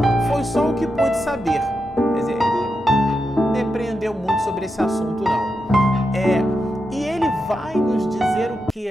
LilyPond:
\new Staff \with { instrumentName = "Grand piano" } { \time 6/8 \key a \phrygian \tempo 4. = 42 << { g''4 e''8 g''4 bes''8 | a''4. a''4 bes''8 | c'''4. a''8 r8 fis''8 | } \\ { bes,,8 <bes d' g'>4. <bes d' g'>4 | cis,8 <a e' g'>4. <a e' g'>4 | c,8 <a d' fis'>4. <a d' fis'>4 | } >> }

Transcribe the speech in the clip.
foi só o que pude saber. Quer dizer, ele não depreendeu muito sobre esse assunto, não. É, E ele vai nos dizer o que